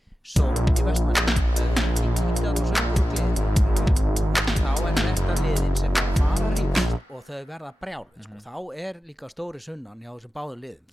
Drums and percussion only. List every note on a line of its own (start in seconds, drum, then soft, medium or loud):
0.36 kick loud
0.36 closed hi-hat medium
0.56 closed hi-hat medium
0.67 kick loud
0.76 closed hi-hat medium
0.96 closed hi-hat medium
1.16 clap loud
1.16 closed hi-hat medium
1.28 snare medium
1.36 kick medium
1.36 closed hi-hat medium
1.56 closed hi-hat medium
1.76 snare medium
1.76 closed hi-hat medium
1.96 closed hi-hat medium
2.16 closed hi-hat medium
2.36 closed hi-hat medium
2.56 closed hi-hat medium
2.76 clap loud
2.76 closed hi-hat medium
2.96 kick loud
2.96 closed hi-hat medium
3.16 closed hi-hat medium
3.36 closed hi-hat medium
3.56 kick loud
3.56 closed hi-hat medium
3.76 closed hi-hat medium
3.87 kick loud
3.96 closed hi-hat medium
4.16 closed hi-hat medium
4.36 clap loud
4.36 closed hi-hat medium
4.47 snare medium
4.56 kick medium
4.56 closed hi-hat medium
4.77 closed hi-hat medium
4.97 snare medium
4.97 closed hi-hat medium
5.17 closed hi-hat medium
5.37 closed hi-hat medium
5.57 closed hi-hat medium
5.77 closed hi-hat medium
5.97 clap loud
5.97 closed hi-hat medium
6.16 kick loud
6.16 closed hi-hat medium
6.37 closed hi-hat medium
6.57 closed hi-hat medium
6.76 snare loud
6.76 clap loud